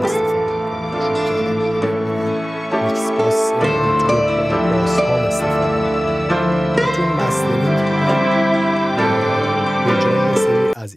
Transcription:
<<
  \new Staff \with { instrumentName = "String section" } { \time 4/4 \key d \minor \tempo 4 = 67 << { <f'' d'''>2 <e'' cis'''>2 | <e'' e'''>1 | <g'' d'''>1 | } \\ { a'1 | d''1 | c''1 | } >> }
  \new Staff \with { instrumentName = "Nylon-string guitar" } { \time 4/4 \key d \minor a'2. r8 a'8 | c''8 d''4 d''4. r8 c''8~ | c''2.~ c''8 a'8 | }
  \new Staff \with { instrumentName = "Cello section" } { \time 4/4 \key d \minor r1 | r1 | r8 e'4. d'8 c'8. r8. | }
  \new Staff \with { instrumentName = "Upright piano" } { \time 4/4 \key d \minor << { r2. a''8 e''8 | r1 | r1 | } \\ { <a d' f' a'>4 <a d' f' a'>4 <a cis' e' a'>4 <a cis' e' g'>4 | <a d' e' f' a'>4 <a d' e' f' g'>4 <a d' e' f' a'>4 <a d' e' f' c''>4 | <g c' d' g' c''>4 <g c' d' g' c''>4 <g c' d' g' a'>4 <g c' d' g' b' c''>4 | } >> }
  \new Staff \with { instrumentName = "Upright piano" } { \clef bass \time 4/4 \key d \minor a,4. r8 <a, e>4. r8 | a,4. r2 r8 | <g, d>4. r2 r8 | }
  \new Staff \with { instrumentName = "Steel-string acoustic guitar" } { \time 4/4 \key d \minor a,8 a8 c'16 d'16 a8 a,8 cis'8 a8 cis'8 | d16 a16 d'16 e'16 f16 d'16 e'16 a16 d16 a16 d'16 e'16 f16 d'16 e'16 a16 | g,16 c'16 d'16 g'16 g16 d'16 g'16 c'16 g,16 c'16 d'16 g'16 g16 d'16 g'16 c'16 | }
  \new Staff \with { instrumentName = "Sub bass" } { \clef bass \time 4/4 \key d \minor a,,8. a,,8. a,,8 r2 | d,2 d,4. d,8 | g,,4 g,,4 g,,4 a,,8 d,,8 | }
>>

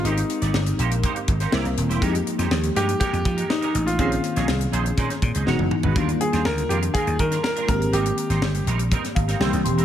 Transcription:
<<
  \new Staff \with { instrumentName = "Grand piano" } { \time 4/4 \key aes \lydian \tempo 4 = 122 ees'4. r2 r8 | r4. g'8 g'4 ees'8. f'16 | f'4 r2. | r8 aes'8 bes'8 g'8 aes'8 bes'8 bes'8 bes'8 |
g'4. r2 r8 | }
  \new Staff \with { instrumentName = "Clean electric guitar" } { \time 4/4 \key aes \lydian <bes ees' g' c''>16 r8 <bes ees' g' d''>16 r8 <bes ees' g' c''>16 r16 <bes ees' g' c''>16 r8 <bes ees' g' c''>16 <bes e' g' d''>16 r8 <bes e' g' c''>16 | <aes ees' g' bes'>16 r8 <aes ees' g' c''>16 r8 <aes ees' g' bes'>16 r16 <aes ees' g' bes'>16 r8 <aes ees' g' bes'>16 r16 <aes ees' g' bes'>16 r8 | <des' ees' aes' c''>16 r8 <des' ees' aes' des''>16 r8 <des' ees' aes' c''>16 r16 <des' ees' aes' c''>16 r8 <des' ees' aes' c''>16 <gis dis' fis' des''>16 r8 <gis dis' fis' b'>16 | <g d' f' bes'>16 r8 <g d' f' c''>16 r8 <g d' f' bes'>16 r16 <g d' f' bes'>16 r8 <g d' f' bes'>16 r16 <g d' f' bes'>16 r8 |
<g c' ees' bes'>16 r8 <g c' ees' c''>16 r8 <g c' ees' bes'>16 r16 <g c' ees' bes'>16 r8 <g c' ees' bes'>16 <g c' e' c''>16 r8 <g c' e' bes'>16 | }
  \new Staff \with { instrumentName = "FM electric piano" } { \time 4/4 \key aes \lydian r1 | r1 | r1 | r1 |
r2 r8 f''8 g''8 c'''8 | }
  \new Staff \with { instrumentName = "FM electric piano" } { \time 4/4 \key aes \lydian <aes c' ees' g' bes'>2. <g bes c' e' bes'>4 | <f aes bes ees' g'>1 | <ees bes c' des' aes'>2. <e gis b dis' fis'>4 | <ees g bes d' f'>2.~ <ees g bes d' f'>8 <ees aes bes c' g'>8~ |
<ees aes bes c' g'>2. <d e g bes c' g'>4 | }
  \new Staff \with { instrumentName = "Slap bass" } { \clef bass \time 4/4 \key aes \lydian aes,,8 r16 aes,,16 g,,8 bes,,8. r16 aes,,8 c,16 c,16 ees,,16 e,,16 | f,8 r16 f,16 ees,8 g,8 r16 f,16 f8 r8 a,,8 | bes,,8 r16 bes,,16 c,8 bes,,8 bes,16 r16 bes,16 des,16 e,,16 fis,,16 r16 gis,,16 | ees,8 r16 ees,16 d,8 f,8 r16 ees,16 ees8 r8 aes,,8 |
aes,,8 r16 aes,,16 g,,8 bes,,8. r16 aes,,8 c,16 c,16 ees,,16 e,,16 | }
  \new DrumStaff \with { instrumentName = "Drums" } \drummode { \time 4/4 hh16 hh16 hh16 <hh sn>16 sn16 hh16 hh16 hh16 <hh bd>16 hh16 <hh bd>16 <hh sn>16 sn16 hh16 hh16 <hh sn>16 | <hh bd>16 hh16 hh16 <hh sn>16 sn16 hh16 hh16 hh16 <hh bd>16 hh16 <hh bd>16 hh16 sn16 hh16 hh16 <hh sn>16 | <hh bd>16 hh16 hh16 <hh sn>16 sn16 hh16 hh16 hh16 <hh bd>16 <hh sn>16 <hh bd>16 hh16 sn16 tommh16 toml16 tomfh16 | <hh bd>16 hh16 hh16 <hh sn>16 sn16 hh16 hh16 hh16 <hh bd>16 hh16 <hh bd>16 <hh sn>16 sn16 hh16 <hh bd>16 hh16 |
hh16 hh16 hh16 <hh sn>16 sn16 hh16 hh16 hh16 <hh bd>16 <hh sn>16 <hh bd>16 <hh sn>16 sn16 hh16 hh16 hh16 | }
>>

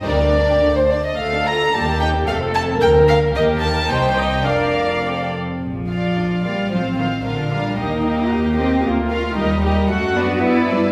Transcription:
<<
  \new Staff \with { instrumentName = "Violin section" } { \time 2/4 \key d \phrygian \tempo 4 = 111 d''4~ d''16 c''16 d''16 ees''16 | \key bes \major f''8 bes''8 a''8 g''8 | f''8 a''8 g''8 f''8 | ees''8 a''8 g''4 |
f''4. r8 | r8 f''4 f''8 | f''8 f''8 f''8 f''8 | ees''8 ees''4 ees''8 |
r8 f''8 ees''8 ees''8 | \key d \mixolydian fis''8 d''8 b'8 d''8 | }
  \new Staff \with { instrumentName = "Viola section" } { \time 2/4 \key d \phrygian d'4. r8 | \key bes \major a'4 g'4 | a'4 bes'4 | bes'4 c''8 ees''8 |
d''4. r8 | r4 d'8 bes8 | c'4 d'4 | ees'4 g'4 |
f'4 ees'8 g'8 | \key d \mixolydian fis'4 e'4 | }
  \new Staff \with { instrumentName = "Violin section" } { \time 2/4 \key d \phrygian << { bes'4 a8 d'8 | \key bes \major r4 g'4 | a'4 bes'4 | g'4 g'4 |
bes'4 a'8 r8 | r8 d''4 d''8 | c''8 c''8 bes'8 bes'8 | bes'8 bes'4 bes'8 |
r8 bes'8 bes'8 bes'8 | \key d \mixolydian a'8 fis'8 d''8 b'8 | } \\ { g16 bes16 d'16 g'16 r4 | a16 d'16 f'16 d'16 g16 bes16 ees'16 bes16 | a16 c'16 a16 c'16 bes16 bes16 bes16 bes16 | bes4 ees'4 |
d'4 c'8. r16 | r8 f'4 f'8 | f'8 f'8 f'8 f'8 | g'8 g'4 g'8 |
r8 f'8 g'8 g'8 | fis'8 d'8 b8 d'8 | } >> }
  \new Staff \with { instrumentName = "Cello section" } { \clef bass \time 2/4 \key d \phrygian d,4 d,4 | \key bes \major d,4 ees,4 | f,4 d,4 | ees,4 c,4 |
f,4. r8 | f4. g8 | f8 ees8 d8 g8 | bes4. c'8 |
bes8 a8 g4 | \key d \mixolydian a8 b4 g8 | }
  \new Staff \with { instrumentName = "Double bass section" } { \clef bass \time 2/4 \key d \phrygian d,4 d,4 | \key bes \major d,4 ees,4 | f,,4 d,4 | ees,4 c,4 |
f,,4. r8 | bes,,4 bes,,4 | a,,4 bes,,4 | ees,4 ees,4 |
d,4 ees,4 | \key d \mixolydian fis,4 g,4 | }
>>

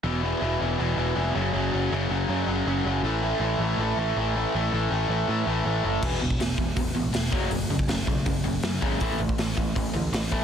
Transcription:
<<
  \new Staff \with { instrumentName = "Overdriven electric guitar" } { \clef bass \time 4/4 \key a \major \tempo 4 = 161 <e, b, e>8 <e, b, e>8 <e, b, e>8 <e, b, e>8 <e, b, e>8 <e, b, e>8 <e, b, e>8 <fis, cis fis>8 | <fis, cis fis>8 <fis, cis fis>8 <fis, cis fis>8 <fis, cis fis>8 <fis, cis fis>8 <fis, cis fis>8 <fis, cis fis>8 <fis, cis fis>8 | <a, e a>8 <a, e a>8 <a, e a>8 <a, e a>8 <a, e a>8 <a, e a>8 <a, e a>8 <a, e a>8 | <a, e a>8 <a, e a>8 <a, e a>8 <a, e a>8 <a, e a>8 <a, e a>8 <a, e a>8 <a, e a>8 |
<e, b, e>8 <e, b,>8 <e, b,>8 <e, b,>8 <e, b,>8 <e, b,>8 <e, b,>8 <fis, cis fis>8 | <fis, cis>8 <fis, cis>8 <fis, cis>8 <fis, cis>8 <fis, cis>8 <fis, cis>8 <fis, cis>8 <fis, cis fis>8 | <a, e a>8 <a, e>8 <a, e>8 <a, e>8 <a, e>8 <a, e>8 <a, e>8 <a, e a>8 | }
  \new Staff \with { instrumentName = "Picked electric bass" } { \clef bass \time 4/4 \key a \major e,,4 e,,8 e,,8 e,,8 e,,8 f,,8 fis,,8 | fis,,8 fis,,8 fis,,8 fis,,8 fis,8 fis,,8 fis,,8 fis,,8 | a,,4 a,,8 a,,8 a,,8 a,,8 a,,4 | a,,8 a,,8 a,,8 a,,8 a,8 a,,8 a,,8 fis,,8 |
e,,8 e,,8 e,,8 e,,8 e,,8 a,,8 e,,8 fis,,8 | fis,,8 fis,,8 fis,,8 b,,8 fis,,8 fis,,8 fis,8 gis,,8 | a,,8 a,,8 a,,8 a,,8 a,,8 d,8 a,,8 a,,8 | }
  \new DrumStaff \with { instrumentName = "Drums" } \drummode { \time 4/4 r4 r4 r4 r4 | r4 r4 r4 r4 | r4 r4 r4 r4 | r4 r4 r4 r4 |
<cymc bd>8. bd16 <hho sn>8 bd8 <hho bd>4 <hho sn>8 bd8 | hho8. bd16 <hho sn>8 bd8 <hho bd>4 <hho sn>8 bd8 | <hho bd>8. bd16 <hho sn>8 bd8 <hho bd>4 <hho sn>8 bd8 | }
>>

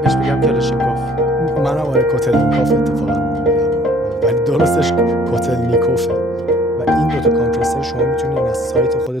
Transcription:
<<
  \new Staff \with { instrumentName = "Felt piano" } { \time 6/8 \key bes \major \tempo 4. = 53 << { g''4 r2 | f''4 r2 | f''4 r2 | g''4 r2 | } \\ { r8 bes'8 g''8 bes'8 c''8 bes'8 | r8 bes'8 f''8 bes'8 c''8 bes'8 | r8 bes'8 f''8 bes'8 c''8 bes'8 | r8 bes'8 g''8 bes'8 c''8 bes'8 | } >> }
  \new Staff \with { instrumentName = "Felt piano" } { \clef bass \time 6/8 \key bes \major c,8 bes4 r4. | d,8 bes4 r4. | f,8 bes4 r4. | ees,8 bes4 r4. | }
>>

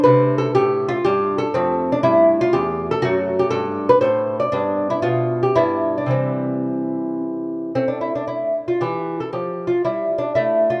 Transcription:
<<
  \new Staff \with { instrumentName = "Lute" } { \time 3/4 \key a \minor \tempo 4 = 119 \tuplet 3/2 { b'4 a'8 g'4 f'8 g'4 a'8 } | \key c \major c'8. d'16 e'8. f'16 g'8. a'16 | fis'8. g'16 a'8. b'16 c''8. d''16 | d'8. e'16 f'8. g'16 e'8. d'16 |
c'2 r4 | \key a \minor c'16 d'16 e'16 d'16 e'8. f'16 g'8. a'16 | \tuplet 3/2 { g'4 f'8 e'4 d'8 e'4 f'8 } | }
  \new Staff \with { instrumentName = "Lute" } { \clef bass \time 3/4 \key a \minor << { a2. | \key c \major a2. | a2. | b2 b4 |
r2. | \key a \minor r2. | r2. | } \\ { c4 a,4 g,4 | f,4 g,4 e,4 | fis,4 g,4 a,4 | g,4 b,4 g,4 |
<c e g>2. | a2 e4 | f4 g4 a4 | } >> }
>>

